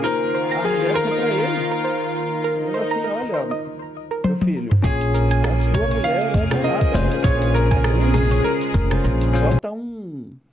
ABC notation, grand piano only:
X:1
M:4/4
L:1/8
Q:"Swing 16ths" 1/4=100
K:Bbm
V:1 name="Grand piano"
B2 A B4- B- | B4 z4 | A3 d f2 e2 | d B2 A B B2 z |]